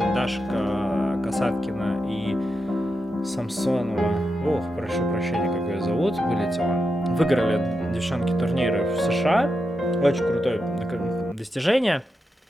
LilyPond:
\new Staff \with { instrumentName = "Grand piano" } { \time 9/8 \key c \phrygian \tempo 4. = 49 << { <c'' aes''>4. <c'' g''>4. r4. | aes'4 c''8 aes''4 g''16 ees''16 f''8. ees''16 des''8~ | des''4 ees''16 c''16 des''4 c''8 bes'4. | } \\ { c,8 <g c' e'>8 <g c' e'>8 <g c' e'>8 <g c' e'>8 <g c' e'>8 <g c' e'>8 <g c' e'>8 <g c' e'>8 | f,8 <f c' f'>8 <f c' f'>8 <f c' f'>8 <f c' f'>8 <f c' f'>8 <f c' f'>8 <f c' f'>8 <f c' f'>8 | f,8 <f bes f'>8 <f bes f'>8 <f bes f'>8 <f bes f'>8 <f bes f'>8 <f bes f'>8 <f bes f'>8 <f bes f'>8 | } >> }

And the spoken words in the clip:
Дашка Касаткина и Самсонова, ох, прошу прощения, как ее зовут, вылетела. Выиграли девчонки турниры в США. Очень крутое достижение.